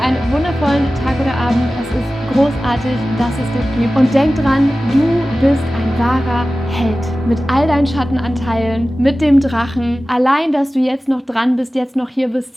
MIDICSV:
0, 0, Header, 1, 4, 480
1, 0, Start_track
1, 0, Tempo, 424929
1, 265, Time_signature, 4, 2, 24, 8
1, 14135, End_track
2, 0, Start_track
2, 0, Title_t, "Overdriven electric guitar"
2, 0, Program_c, 0, 29
2, 0, Note_on_c, 0, 52, 78
2, 27, Note_on_c, 0, 64, 70
2, 44, Note_on_c, 0, 59, 62
2, 51, Note_on_c, 0, 55, 63
2, 231, Note_off_c, 0, 52, 0
2, 236, Note_on_c, 0, 52, 86
2, 238, Note_off_c, 0, 55, 0
2, 243, Note_off_c, 0, 59, 0
2, 251, Note_on_c, 0, 55, 100
2, 256, Note_on_c, 0, 59, 99
2, 265, Note_off_c, 0, 64, 0
2, 270, Note_on_c, 0, 64, 91
2, 480, Note_off_c, 0, 64, 0
2, 484, Note_off_c, 0, 59, 0
2, 484, Note_on_c, 0, 64, 67
2, 497, Note_on_c, 0, 59, 70
2, 505, Note_off_c, 0, 55, 0
2, 519, Note_on_c, 0, 55, 58
2, 725, Note_off_c, 0, 52, 0
2, 730, Note_on_c, 0, 52, 75
2, 734, Note_off_c, 0, 55, 0
2, 738, Note_off_c, 0, 59, 0
2, 748, Note_on_c, 0, 55, 81
2, 752, Note_on_c, 0, 59, 76
2, 755, Note_off_c, 0, 64, 0
2, 760, Note_on_c, 0, 64, 80
2, 1187, Note_off_c, 0, 55, 0
2, 1190, Note_off_c, 0, 52, 0
2, 1195, Note_off_c, 0, 59, 0
2, 1195, Note_on_c, 0, 52, 93
2, 1201, Note_on_c, 0, 55, 87
2, 1209, Note_on_c, 0, 59, 85
2, 1223, Note_off_c, 0, 64, 0
2, 1227, Note_on_c, 0, 64, 83
2, 1431, Note_off_c, 0, 64, 0
2, 1435, Note_on_c, 0, 64, 54
2, 1445, Note_off_c, 0, 59, 0
2, 1450, Note_off_c, 0, 55, 0
2, 1458, Note_on_c, 0, 59, 55
2, 1464, Note_on_c, 0, 55, 55
2, 1665, Note_off_c, 0, 55, 0
2, 1666, Note_off_c, 0, 52, 0
2, 1671, Note_on_c, 0, 52, 73
2, 1678, Note_off_c, 0, 59, 0
2, 1678, Note_on_c, 0, 55, 85
2, 1692, Note_off_c, 0, 64, 0
2, 1692, Note_on_c, 0, 59, 72
2, 1696, Note_on_c, 0, 64, 85
2, 1914, Note_off_c, 0, 64, 0
2, 1919, Note_on_c, 0, 64, 74
2, 1923, Note_off_c, 0, 59, 0
2, 1932, Note_off_c, 0, 55, 0
2, 1936, Note_on_c, 0, 59, 67
2, 1946, Note_on_c, 0, 55, 58
2, 2153, Note_on_c, 0, 45, 86
2, 2158, Note_off_c, 0, 59, 0
2, 2160, Note_off_c, 0, 52, 0
2, 2161, Note_off_c, 0, 55, 0
2, 2164, Note_on_c, 0, 52, 98
2, 2165, Note_on_c, 0, 57, 88
2, 2177, Note_off_c, 0, 64, 0
2, 2182, Note_on_c, 0, 61, 90
2, 2182, Note_on_c, 0, 64, 103
2, 2375, Note_off_c, 0, 64, 0
2, 2379, Note_on_c, 0, 64, 74
2, 2392, Note_off_c, 0, 61, 0
2, 2396, Note_on_c, 0, 61, 67
2, 2407, Note_off_c, 0, 57, 0
2, 2412, Note_on_c, 0, 57, 52
2, 2618, Note_off_c, 0, 52, 0
2, 2622, Note_on_c, 0, 52, 75
2, 2625, Note_off_c, 0, 57, 0
2, 2629, Note_on_c, 0, 57, 78
2, 2638, Note_off_c, 0, 61, 0
2, 2643, Note_on_c, 0, 61, 81
2, 2648, Note_off_c, 0, 64, 0
2, 2652, Note_on_c, 0, 64, 71
2, 3095, Note_off_c, 0, 45, 0
2, 3099, Note_on_c, 0, 45, 87
2, 3105, Note_off_c, 0, 57, 0
2, 3106, Note_off_c, 0, 52, 0
2, 3111, Note_off_c, 0, 61, 0
2, 3111, Note_on_c, 0, 52, 79
2, 3118, Note_on_c, 0, 57, 94
2, 3125, Note_off_c, 0, 64, 0
2, 3125, Note_on_c, 0, 61, 86
2, 3130, Note_on_c, 0, 64, 83
2, 3348, Note_off_c, 0, 64, 0
2, 3353, Note_on_c, 0, 64, 64
2, 3355, Note_off_c, 0, 61, 0
2, 3368, Note_off_c, 0, 57, 0
2, 3368, Note_on_c, 0, 61, 59
2, 3381, Note_on_c, 0, 57, 51
2, 3574, Note_off_c, 0, 57, 0
2, 3575, Note_off_c, 0, 52, 0
2, 3579, Note_on_c, 0, 52, 71
2, 3587, Note_on_c, 0, 57, 86
2, 3588, Note_off_c, 0, 61, 0
2, 3590, Note_off_c, 0, 45, 0
2, 3602, Note_on_c, 0, 61, 73
2, 3612, Note_off_c, 0, 64, 0
2, 3616, Note_on_c, 0, 64, 80
2, 3809, Note_off_c, 0, 64, 0
2, 3814, Note_on_c, 0, 64, 69
2, 3818, Note_off_c, 0, 61, 0
2, 3831, Note_on_c, 0, 61, 58
2, 3836, Note_off_c, 0, 57, 0
2, 3849, Note_on_c, 0, 57, 53
2, 4059, Note_off_c, 0, 52, 0
2, 4059, Note_off_c, 0, 61, 0
2, 4059, Note_on_c, 0, 45, 90
2, 4060, Note_off_c, 0, 57, 0
2, 4063, Note_on_c, 0, 52, 84
2, 4065, Note_off_c, 0, 64, 0
2, 4073, Note_on_c, 0, 61, 85
2, 4074, Note_on_c, 0, 57, 90
2, 4079, Note_on_c, 0, 64, 93
2, 4289, Note_off_c, 0, 64, 0
2, 4302, Note_off_c, 0, 61, 0
2, 4302, Note_on_c, 0, 64, 69
2, 4316, Note_on_c, 0, 61, 64
2, 4322, Note_off_c, 0, 57, 0
2, 4336, Note_on_c, 0, 57, 57
2, 4534, Note_off_c, 0, 52, 0
2, 4548, Note_off_c, 0, 57, 0
2, 4548, Note_on_c, 0, 52, 72
2, 4550, Note_off_c, 0, 45, 0
2, 4550, Note_off_c, 0, 61, 0
2, 4561, Note_on_c, 0, 57, 78
2, 4562, Note_off_c, 0, 64, 0
2, 4563, Note_on_c, 0, 61, 80
2, 4576, Note_on_c, 0, 64, 84
2, 5030, Note_off_c, 0, 52, 0
2, 5037, Note_off_c, 0, 57, 0
2, 5040, Note_on_c, 0, 45, 78
2, 5044, Note_on_c, 0, 52, 83
2, 5050, Note_off_c, 0, 61, 0
2, 5051, Note_on_c, 0, 57, 79
2, 5054, Note_off_c, 0, 64, 0
2, 5063, Note_on_c, 0, 61, 94
2, 5068, Note_on_c, 0, 64, 98
2, 5268, Note_off_c, 0, 64, 0
2, 5281, Note_on_c, 0, 64, 61
2, 5289, Note_off_c, 0, 61, 0
2, 5302, Note_on_c, 0, 61, 54
2, 5304, Note_off_c, 0, 57, 0
2, 5318, Note_on_c, 0, 57, 45
2, 5509, Note_off_c, 0, 52, 0
2, 5521, Note_off_c, 0, 45, 0
2, 5523, Note_on_c, 0, 52, 65
2, 5524, Note_off_c, 0, 57, 0
2, 5529, Note_off_c, 0, 61, 0
2, 5532, Note_off_c, 0, 64, 0
2, 5537, Note_on_c, 0, 57, 63
2, 5542, Note_on_c, 0, 61, 71
2, 5545, Note_on_c, 0, 64, 75
2, 5745, Note_off_c, 0, 64, 0
2, 5759, Note_on_c, 0, 64, 71
2, 5765, Note_off_c, 0, 61, 0
2, 5779, Note_on_c, 0, 61, 58
2, 5782, Note_off_c, 0, 57, 0
2, 5795, Note_on_c, 0, 57, 49
2, 5970, Note_off_c, 0, 52, 0
2, 5984, Note_on_c, 0, 52, 76
2, 5986, Note_off_c, 0, 64, 0
2, 5996, Note_off_c, 0, 57, 0
2, 5996, Note_off_c, 0, 61, 0
2, 6000, Note_on_c, 0, 55, 96
2, 6007, Note_on_c, 0, 59, 85
2, 6025, Note_on_c, 0, 64, 96
2, 11338, Note_off_c, 0, 52, 0
2, 11354, Note_off_c, 0, 55, 0
2, 11362, Note_off_c, 0, 59, 0
2, 11379, Note_off_c, 0, 64, 0
2, 14135, End_track
3, 0, Start_track
3, 0, Title_t, "Picked electric bass"
3, 0, Program_c, 1, 34
3, 42, Note_on_c, 1, 28, 77
3, 237, Note_off_c, 1, 28, 0
3, 264, Note_on_c, 1, 28, 87
3, 466, Note_off_c, 1, 28, 0
3, 514, Note_on_c, 1, 28, 87
3, 710, Note_off_c, 1, 28, 0
3, 762, Note_on_c, 1, 28, 82
3, 955, Note_off_c, 1, 28, 0
3, 977, Note_on_c, 1, 28, 79
3, 1179, Note_off_c, 1, 28, 0
3, 1217, Note_on_c, 1, 28, 89
3, 1418, Note_off_c, 1, 28, 0
3, 1473, Note_on_c, 1, 28, 85
3, 1667, Note_off_c, 1, 28, 0
3, 1697, Note_on_c, 1, 28, 84
3, 1897, Note_off_c, 1, 28, 0
3, 1933, Note_on_c, 1, 32, 91
3, 2134, Note_off_c, 1, 32, 0
3, 2159, Note_on_c, 1, 33, 90
3, 2567, Note_off_c, 1, 33, 0
3, 2650, Note_on_c, 1, 33, 83
3, 2851, Note_off_c, 1, 33, 0
3, 2877, Note_on_c, 1, 33, 80
3, 3083, Note_off_c, 1, 33, 0
3, 3121, Note_on_c, 1, 33, 79
3, 3325, Note_off_c, 1, 33, 0
3, 3353, Note_on_c, 1, 33, 82
3, 3560, Note_off_c, 1, 33, 0
3, 3607, Note_on_c, 1, 37, 75
3, 3808, Note_off_c, 1, 37, 0
3, 3834, Note_on_c, 1, 33, 87
3, 4040, Note_off_c, 1, 33, 0
3, 4085, Note_on_c, 1, 33, 80
3, 4287, Note_off_c, 1, 33, 0
3, 4318, Note_on_c, 1, 33, 72
3, 4522, Note_off_c, 1, 33, 0
3, 4570, Note_on_c, 1, 33, 78
3, 4769, Note_off_c, 1, 33, 0
3, 4810, Note_on_c, 1, 33, 81
3, 5009, Note_off_c, 1, 33, 0
3, 5049, Note_on_c, 1, 33, 76
3, 5249, Note_off_c, 1, 33, 0
3, 5288, Note_on_c, 1, 33, 76
3, 5488, Note_off_c, 1, 33, 0
3, 5530, Note_on_c, 1, 33, 77
3, 5730, Note_off_c, 1, 33, 0
3, 5774, Note_on_c, 1, 33, 75
3, 5972, Note_off_c, 1, 33, 0
3, 6017, Note_on_c, 1, 28, 86
3, 11326, Note_off_c, 1, 28, 0
3, 14135, End_track
4, 0, Start_track
4, 0, Title_t, "Drums"
4, 270, Note_on_c, 9, 36, 101
4, 272, Note_on_c, 9, 46, 48
4, 383, Note_off_c, 9, 36, 0
4, 385, Note_off_c, 9, 46, 0
4, 744, Note_on_c, 9, 46, 49
4, 752, Note_on_c, 9, 38, 97
4, 857, Note_off_c, 9, 46, 0
4, 865, Note_off_c, 9, 38, 0
4, 981, Note_on_c, 9, 36, 84
4, 1094, Note_off_c, 9, 36, 0
4, 1097, Note_on_c, 9, 36, 67
4, 1210, Note_off_c, 9, 36, 0
4, 1213, Note_on_c, 9, 46, 55
4, 1216, Note_on_c, 9, 36, 97
4, 1326, Note_off_c, 9, 46, 0
4, 1329, Note_off_c, 9, 36, 0
4, 1338, Note_on_c, 9, 38, 26
4, 1451, Note_off_c, 9, 38, 0
4, 1686, Note_on_c, 9, 46, 51
4, 1694, Note_on_c, 9, 38, 105
4, 1799, Note_off_c, 9, 46, 0
4, 1807, Note_off_c, 9, 38, 0
4, 2159, Note_on_c, 9, 46, 49
4, 2165, Note_on_c, 9, 36, 98
4, 2272, Note_off_c, 9, 46, 0
4, 2278, Note_off_c, 9, 36, 0
4, 2637, Note_on_c, 9, 46, 52
4, 2645, Note_on_c, 9, 38, 111
4, 2750, Note_off_c, 9, 46, 0
4, 2758, Note_off_c, 9, 38, 0
4, 2882, Note_on_c, 9, 36, 72
4, 2995, Note_off_c, 9, 36, 0
4, 3002, Note_on_c, 9, 36, 69
4, 3115, Note_off_c, 9, 36, 0
4, 3123, Note_on_c, 9, 36, 91
4, 3124, Note_on_c, 9, 46, 44
4, 3236, Note_off_c, 9, 36, 0
4, 3237, Note_off_c, 9, 46, 0
4, 3601, Note_on_c, 9, 46, 49
4, 3609, Note_on_c, 9, 38, 98
4, 3714, Note_off_c, 9, 46, 0
4, 3722, Note_off_c, 9, 38, 0
4, 4085, Note_on_c, 9, 46, 48
4, 4087, Note_on_c, 9, 36, 93
4, 4198, Note_off_c, 9, 46, 0
4, 4200, Note_off_c, 9, 36, 0
4, 4573, Note_on_c, 9, 46, 47
4, 4581, Note_on_c, 9, 38, 106
4, 4686, Note_off_c, 9, 46, 0
4, 4694, Note_off_c, 9, 38, 0
4, 4809, Note_on_c, 9, 36, 82
4, 4922, Note_off_c, 9, 36, 0
4, 4928, Note_on_c, 9, 36, 69
4, 5041, Note_off_c, 9, 36, 0
4, 5045, Note_on_c, 9, 46, 52
4, 5046, Note_on_c, 9, 36, 93
4, 5158, Note_off_c, 9, 46, 0
4, 5159, Note_off_c, 9, 36, 0
4, 5177, Note_on_c, 9, 38, 25
4, 5290, Note_off_c, 9, 38, 0
4, 5522, Note_on_c, 9, 46, 50
4, 5530, Note_on_c, 9, 38, 99
4, 5635, Note_off_c, 9, 46, 0
4, 5643, Note_off_c, 9, 38, 0
4, 14135, End_track
0, 0, End_of_file